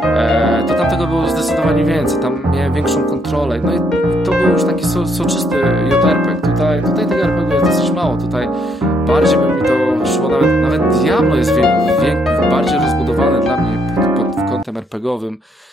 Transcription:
0.02 0.38 D#2 medium
0.02 0.28 C5 medium
0.02 0.27 D#5 medium
0.28 0.67 C#5 medium
0.28 0.70 F5 medium
0.43 0.71 G3 soft
0.43 0.71 C4 soft
0.43 0.71 C#4 soft
0.43 0.71 D#4 soft
0.43 0.71 F4 medium
0.69 0.83 C5 medium
0.69 0.83 D#5 medium
0.82 1.18 C2 medium
0.82 1.46 E5 medium
0.82 1.51 G5 medium
1.23 1.51 A#3 medium
1.23 1.51 C4 soft
1.23 1.51 E4 medium
1.48 1.63 C5 medium
1.48 1.63 E5 medium
1.62 1.98 A#1 medium
1.62 1.98 D3 medium
1.62 2.80 A#4 medium
1.62 2.79 D5 medium
2.03 2.31 G#3 soft
2.03 2.31 A#3 soft
2.03 2.31 C4 soft
2.03 2.31 D4 soft
2.03 2.31 G4 medium
2.44 2.78 F1 medium
2.44 2.78 F2 medium
2.84 3.11 G#3 soft
2.84 3.11 A#3 soft
2.84 3.11 C4 soft
2.84 3.11 D4 soft
2.84 3.11 G4 medium
3.24 3.58 D#2 medium
3.63 3.91 F3 medium
3.63 3.91 G3 soft
3.63 3.91 C4 soft
3.63 3.91 C#4 soft
3.63 3.91 D#4 medium
3.92 4.28 A#4 medium
4.03 4.38 A#1 medium
4.31 4.44 C5 medium
4.43 4.70 F3 medium
4.43 4.71 G3 medium
4.43 4.71 C4 soft
4.43 4.71 C#4 soft
4.43 4.71 D#4 medium
4.47 4.70 A#4 medium
4.83 5.17 A#1 medium
5.23 5.50 F3 soft
5.23 5.50 G3 soft
5.23 5.50 C4 soft
5.23 5.51 C#4 soft
5.23 5.51 D#4 soft
5.51 5.87 C5 medium
5.63 5.97 A#1 medium
5.63 5.97 A#2 medium
5.91 6.03 C#5 loud
6.02 6.30 F3 medium
6.02 6.30 G3 soft
6.02 6.30 C4 medium
6.02 6.30 C#4 soft
6.02 6.30 D#4 medium
6.07 6.30 C5 medium
6.43 6.77 A#1 medium
6.43 6.77 A#2 medium
6.83 7.10 F3 soft
6.83 7.10 G3 soft
6.83 7.10 C4 soft
6.83 7.10 C#4 soft
6.83 7.10 D#4 medium
7.11 7.47 C5 medium
7.22 7.57 A#1 medium
7.51 7.63 C#5 medium
7.62 7.89 F3 medium
7.62 7.89 G3 medium
7.62 7.89 C4 medium
7.62 7.89 C#4 soft
7.62 7.90 D#4 medium
7.66 7.80 D#5 medium
8.02 8.36 A#1 medium
8.41 8.69 G#3 soft
8.41 8.69 A#3 soft
8.41 8.69 C#4 soft
8.81 9.15 D#2 medium
8.81 9.16 G3 medium
9.09 9.21 A#4 medium
9.20 9.48 F3 medium
9.20 9.48 G3 soft
9.20 9.48 C4 medium
9.20 9.49 C#4 soft
9.20 9.49 D#4 medium
9.20 9.48 C#5 medium
9.49 9.61 B4 medium
9.61 9.95 G#2 medium
9.61 9.88 C5 medium
9.88 10.01 D#4 medium
10.00 10.27 F#3 soft
10.00 10.28 G#3 soft
10.00 10.28 A#3 soft
10.00 10.28 C4 soft
10.00 10.28 F4 medium
10.05 10.28 F#4 medium
10.29 10.41 A#4 medium
10.40 10.75 D#2 medium
10.40 10.75 D#3 medium
10.40 10.67 C5 medium
10.68 10.80 D#4 medium
10.79 11.07 F#3 medium
10.79 11.07 G#3 soft
10.79 11.07 A#3 medium
10.79 11.07 C4 medium
10.79 11.07 F4 medium
10.79 11.06 F#4 medium
11.08 11.20 A#4 medium
11.18 11.53 D#2 medium
11.18 11.53 D#3 medium
11.18 11.46 C5 medium
11.47 11.60 C#5 medium
11.59 11.86 F#3 soft
11.59 11.86 G#3 soft
11.59 11.87 A#3 soft
11.59 11.87 C4 soft
11.59 11.87 F4 medium
11.63 11.86 F5 loud
11.88 12.00 C#5 medium
11.98 12.33 D#2 medium
11.98 12.26 C5 medium
12.26 12.39 D#5 medium
12.38 12.66 F#3 medium
12.38 12.66 G#3 soft
12.38 12.66 A#3 medium
12.38 12.66 C4 soft
12.38 12.66 F4 medium
12.42 12.66 F5 medium
12.67 12.79 F#5 medium
12.78 13.12 D#2 medium
12.82 13.06 G5 medium
13.08 13.19 A#4 medium
13.17 13.45 G3 soft
13.17 13.45 C4 soft
13.17 13.45 C#4 soft
13.17 13.45 D#4 soft
13.17 13.45 F4 medium
13.21 13.45 C#5 medium
13.46 14.34 G5 medium
13.58 13.92 A#1 medium
13.97 14.24 G3 medium
13.97 14.24 C4 medium
13.97 14.24 C#4 soft
13.97 14.24 D#4 medium
13.97 14.25 F4 medium
14.37 14.63 G2 medium

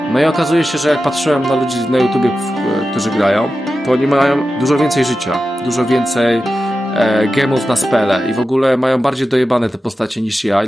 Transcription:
0.00 1.98 F3 medium
0.00 0.87 C4 medium
0.00 0.34 D4 medium
0.32 1.14 F4 medium
0.32 0.87 F4 medium
0.60 2.04 A4 medium
0.88 1.42 C4 medium
0.88 1.39 F4 medium
1.15 1.69 F4 medium
1.42 2.26 C4 medium
1.42 1.99 F4 medium
1.70 2.04 F4 medium
1.98 4.20 G3 medium
1.98 2.56 G4 medium
2.26 3.09 C4 medium
2.54 3.12 D4 medium
2.54 3.36 E4 medium
2.81 4.26 G4 medium
3.09 3.64 C4 medium
3.09 3.65 E4 medium
3.37 3.92 E4 soft
3.65 4.48 C4 medium
3.65 4.11 E4 medium
3.93 4.26 E4 medium
4.11 4.21 D4 medium
4.20 6.43 F3 medium
4.20 4.78 D4 medium
4.48 5.31 C4 medium
4.76 5.58 F4 medium
4.76 5.33 F4 medium
5.04 7.26 A4 medium
5.32 5.87 C4 medium
5.32 5.89 F4 medium
5.59 6.14 F4 medium
5.87 6.70 C4 medium
5.87 6.41 F4 medium
6.15 6.48 F4 medium
6.43 8.43 G3 medium
6.43 7.01 G4 medium
6.71 7.54 C4 medium
6.98 7.56 D4 medium
6.98 7.80 E4 medium
7.26 8.43 A4 medium
7.54 8.09 C4 medium
7.54 7.83 E4 medium
7.82 8.37 E4 medium
7.82 8.11 G4 medium
8.09 8.43 C4 medium
8.09 8.43 E4 medium
8.37 8.43 D4 soft

